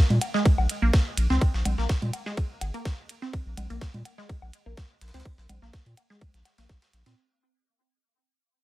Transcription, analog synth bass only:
0.10 0.18 A#2 medium
0.58 0.67 A#1 medium
0.82 0.91 A#1 medium
1.17 1.27 A#1 medium
1.30 1.39 C#2 medium
1.54 1.63 A#1 medium
1.65 1.75 A#1 medium
1.78 1.87 A#1 medium
2.02 2.11 A#2 medium
2.61 2.71 G#1 medium
3.46 3.54 A#1 medium
3.57 3.67 A#1 medium
3.70 3.79 A#1 medium
3.94 4.03 A#2 medium
4.42 4.51 A#1 medium
4.66 4.75 A#1 medium
5.01 5.11 A#1 medium
5.14 5.23 C#2 medium
5.38 5.47 A#1 medium
5.49 5.59 A#1 medium
5.62 5.70 A#1 medium
5.86 5.94 A#2 medium
6.34 6.43 A#1 loud
6.58 6.67 A#1 medium
6.69 6.79 A#1 medium
6.93 7.03 A#1 medium
7.06 7.15 A#2 medium

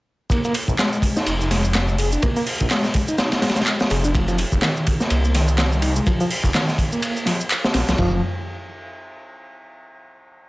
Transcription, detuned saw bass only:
0.68 0.75 A#1 loud
1.27 2.17 F1 loud
2.61 2.67 A#1 loud
3.91 4.44 F1 loud
4.52 4.59 F1 loud
5.11 6.01 C2 loud
6.44 6.51 F1 loud
7.74 7.83 A#1 medium
7.88 7.95 C2 medium
7.99 8.21 F1 loud

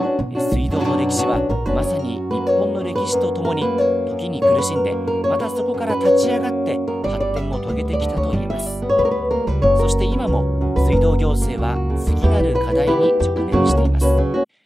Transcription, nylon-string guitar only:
0.03 0.18 C#4 medium
0.03 0.18 D4 medium
0.03 0.18 F#4 medium
0.19 muted nylon-string guitar stroke medium
0.35 0.52 C#4 soft
0.35 0.51 D4 medium
0.35 0.51 F#4 medium
0.52 muted nylon-string guitar stroke medium
0.70 0.74 F#3 medium
0.70 0.74 C#4 medium
0.70 0.75 D4 medium
0.70 0.75 F#4 medium
0.75 0.78 F#3 medium
0.75 0.79 C#4 medium
0.75 0.79 D4 medium
0.75 0.80 F#4 medium
0.80 0.83 F#3 medium
0.80 0.84 C#4 medium
0.80 0.84 D4 medium
0.80 0.84 F#4 medium
0.84 1.16 B2 medium
0.84 1.16 F#3 medium
0.84 1.17 C#4 medium
0.84 1.17 D4 loud
0.84 1.17 F#4 medium
1.17 1.33 B2 medium
1.17 1.33 F#3 medium
1.17 1.33 C#4 medium
1.17 1.33 D4 medium
1.17 1.32 F#4 medium
1.33 1.49 C#4 soft
1.33 1.50 D4 medium
1.33 1.49 F#4 medium
1.50 1.66 A#4 medium
1.50 muted nylon-string guitar stroke medium
1.66 1.82 C#4 soft
1.66 1.82 D4 medium
1.66 1.82 F#4 medium
1.66 1.82 B4 medium
1.82 2.80 F#2 medium
1.82 1.99 C#5 loud
1.99 2.30 A#4 loud
2.16 2.65 F#4 soft
2.31 3.62 A#3 medium
2.31 2.47 B4 medium
2.47 2.95 C#5 loud
2.65 6.15 F#4 soft
2.81 3.13 F#2 medium
2.96 3.12 B4 loud
3.12 4.10 F#2 medium
3.12 3.44 A#4 medium
3.45 3.61 A#4 medium
3.62 4.61 A#3 medium
3.62 3.78 B4 medium
3.78 4.41 C#5 loud
4.10 4.43 F#2 medium
4.42 5.40 F#2 medium
4.42 4.58 C#5 loud
4.58 4.76 B4 medium
4.76 5.06 A#4 medium
4.92 5.71 A#3 medium
5.07 5.23 A#4 loud
5.24 5.40 C#5 medium
5.40 5.73 F#2 medium
5.40 5.57 B4 medium
5.57 5.89 A#4 loud
5.74 6.86 F#2 medium
5.74 6.38 C#4 medium
5.89 6.05 B4 medium
6.05 6.87 C#5 medium
6.23 7.02 A#3 medium
6.23 7.02 F#4 medium
6.39 7.02 C#4 soft
6.87 7.03 F#2 medium
6.87 7.03 A#4 medium
7.04 8.31 G3 medium
7.04 7.19 D5 loud
7.20 7.36 D5 loud
7.36 7.53 E5 loud
7.52 8.31 B3 medium
7.52 7.69 D5 medium
7.69 7.93 E5 loud
7.85 8.32 B4 soft
7.93 8.17 D5 loud
8.01 8.31 D3 medium
8.17 8.34 C#5 medium
8.34 9.46 G3 medium
8.34 8.49 D5 loud
8.50 8.66 E5 loud
8.66 8.89 D5 loud
8.82 9.31 B3 medium
8.89 9.30 C#5 medium
8.99 9.04 B4 loud
9.05 9.11 A#4 medium
9.11 9.30 B4 medium
9.31 9.47 A#3 medium
9.31 9.47 A#4 medium
9.47 9.63 G3 medium
9.47 9.63 B4 medium
9.62 10.60 F#2 medium
9.62 10.11 C#5 medium
9.79 10.11 A#4 medium
10.12 10.91 C#4 medium
10.12 10.27 B4 medium
10.27 10.76 A#4 loud
10.61 10.91 F#2 medium
10.61 10.92 F#4 medium
10.76 10.93 B4 medium
10.92 12.23 F#2 medium
10.92 12.23 A#4 medium
11.42 12.21 A#3 medium
11.59 11.74 F#4 medium
11.75 12.24 F#4 soft
11.90 12.06 C#3 medium
12.07 12.23 D3 medium
12.22 12.38 E3 medium
12.22 12.38 B3 medium
12.22 12.38 E4 medium
12.22 12.37 G4 loud
12.38 12.54 B3 soft
12.38 12.54 E4 medium
12.38 12.54 G4 medium
12.55 12.70 B4 medium
12.55 muted nylon-string guitar stroke medium
12.71 12.86 B3 soft
12.71 12.87 E4 medium
12.71 12.88 C#5 medium
12.87 13.03 E3 medium
12.87 13.03 B3 medium
12.87 13.03 E4 medium
12.87 13.02 G4 medium
12.87 13.02 B4 loud
13.03 13.19 B3 medium
13.03 13.19 E4 medium
13.03 13.19 G4 medium
13.20 13.35 G4 medium
13.20 muted nylon-string guitar stroke medium
13.36 13.53 B3 medium
13.36 13.52 E4 medium
13.36 13.52 G4 medium
13.52 13.68 C#3 medium
13.52 13.68 F#3 medium
13.52 13.69 A#3 medium
13.52 13.68 C#4 medium
13.52 13.67 F#4 medium
13.69 13.84 A#3 medium
13.69 13.84 C#4 medium
13.69 13.77 F#4 medium
13.77 13.85 A#4 medium
13.85 muted nylon-string guitar stroke medium
14.01 14.17 A#3 medium
14.01 14.18 C#4 medium
14.01 14.17 F#4 medium
14.01 14.17 B4 medium
14.17 14.33 C#3 medium
14.17 14.34 F#3 medium
14.34 14.45 A#3 medium
14.34 14.45 C#4 medium
14.34 14.45 F#4 medium

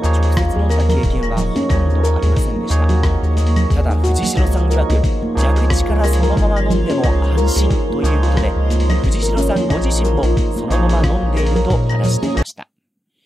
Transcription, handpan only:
0.00 0.35 D#4 medium
0.37 0.54 F4 loud
0.56 0.69 G#4 medium
0.70 0.81 A#4 medium
0.89 1.02 A#4 loud
1.03 1.54 D#4 medium
1.56 1.69 C#4 loud
2.03 2.21 A#4 loud
2.23 2.35 G#4 medium
2.37 2.88 D#4 medium
2.89 3.03 F#4 medium
3.03 3.21 A#4 medium
3.37 3.54 D#5 medium
3.70 3.88 G#4 medium
3.90 4.03 D#4 medium
4.04 4.22 F#4 loud
4.37 4.55 D#4 loud
4.70 4.89 A#4 medium
4.89 5.02 D#4 loud
5.04 5.69 D#4 medium
5.71 5.88 F4 loud
5.90 6.03 G#4 medium
6.04 6.15 A#4 medium
6.23 6.36 A#4 loud
6.37 6.88 D#4 medium
6.90 7.03 C#4 loud
7.37 7.54 A#4 loud
7.56 7.69 G#4 medium
7.70 8.21 D#4 medium
8.23 8.36 F4 medium
8.37 8.88 A#4 medium
8.89 9.21 D#5 medium
9.23 9.35 A#4 medium
9.37 9.69 C#4 loud
9.70 9.89 D#4 loud
10.04 10.22 A#4 medium
10.23 10.35 D#4 loud
10.37 11.02 D#4 medium
11.03 11.21 F4 loud
11.22 11.36 G#4 medium
11.37 11.48 A#4 medium
11.56 11.69 A#4 loud
11.70 12.21 D#4 medium
12.22 12.36 C#4 loud

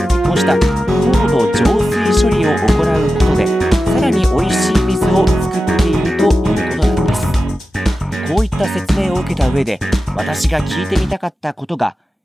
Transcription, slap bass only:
0.25 0.33 F#1 loud
0.36 0.55 F#2 loud
0.62 0.81 C#2 loud
0.88 1.07 F1 medium
1.14 1.33 F#1 loud
1.54 1.62 F#2 loud
1.80 1.88 F#1 medium
1.91 2.10 F#2 loud
2.31 2.40 F#1 medium
2.43 2.70 F#2 loud
2.69 2.96 C#2 medium
2.95 3.14 D#1 medium
3.20 3.40 E1 loud
3.60 3.69 E2 medium
3.86 3.99 E1 medium
3.98 4.17 E2 loud
4.38 4.47 E1 medium
4.49 4.69 E2 loud
4.75 4.95 B1 loud
5.01 5.21 D#1 medium
5.27 5.46 E1 loud
5.68 5.76 E2 loud
5.93 6.02 E1 loud
6.05 6.24 E2 loud
6.45 6.54 E1 loud
6.57 6.76 E2 loud
6.97 7.05 D#1 medium
7.08 7.19 E1 medium
7.23 7.31 F1 medium
7.34 7.53 F#1 medium
7.75 7.83 F#2 medium
8.01 8.09 F#1 medium
8.12 8.31 F#2 medium
8.52 8.61 F#1 loud
8.64 8.83 F#2 medium
8.89 9.08 C#2 medium
9.15 9.34 F1 medium
9.41 9.60 F#1 loud
9.81 9.90 F#2 medium
10.07 10.16 F#1 medium
10.18 10.38 F#2 loud
10.59 10.67 F#1 medium
10.70 10.98 F#2 medium
10.96 11.13 C#2 medium

